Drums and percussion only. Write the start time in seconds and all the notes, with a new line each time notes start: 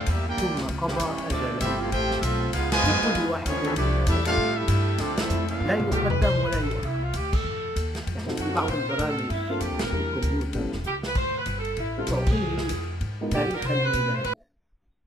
0.06 kick, ride
0.38 kick, hi-hat pedal, ride
0.57 snare, ride
0.69 kick, ride
0.88 snare
1.00 kick, hi-hat pedal, ride
1.18 ride
1.30 kick, ride
1.61 kick, hi-hat pedal, ride
1.92 kick, ride
2.11 snare
2.23 kick, hi-hat pedal, ride
2.53 kick, ride
2.72 snare, ride
2.84 hi-hat pedal
3.03 ride
3.15 kick, ride
3.46 kick, hi-hat pedal, ride
3.65 ride
3.76 kick, ride
4.07 kick, hi-hat pedal, ride
4.25 ride
4.38 kick
4.68 kick, hi-hat pedal, ride
4.98 kick, snare, ride
5.17 snare, ride
5.30 hi-hat pedal
5.48 ride
5.80 mid tom
5.91 hi-hat pedal, mid tom
6.10 floor tom
6.22 kick, crash
6.52 kick, hi-hat pedal, ride
6.71 ride
6.83 kick, ride
7.14 kick, hi-hat pedal, ride
7.33 kick, crash
7.76 kick, hi-hat pedal, ride
7.95 snare, ride
8.07 kick, ride
8.18 snare
8.28 snare
8.37 kick, hi-hat pedal, ride
8.57 ride
8.68 kick, ride
8.99 kick, hi-hat pedal, ride
9.18 ride
9.30 kick, ride
9.61 kick, hi-hat pedal, ride
9.79 snare, ride
10.22 kick, hi-hat pedal, ride
10.41 ride
10.53 kick, ride
10.72 snare
10.84 hi-hat pedal
11.03 snare
11.15 kick, crash
11.46 kick, hi-hat pedal, ride
11.65 ride
11.77 kick, ride
12.07 kick, snare, hi-hat pedal, ride
12.26 kick, crash
12.58 snare
12.69 kick, hi-hat pedal, ride
13.01 kick, ride
13.31 kick, hi-hat pedal, ride
13.51 ride
13.62 kick, ride
13.93 kick, hi-hat pedal, ride
14.24 kick, ride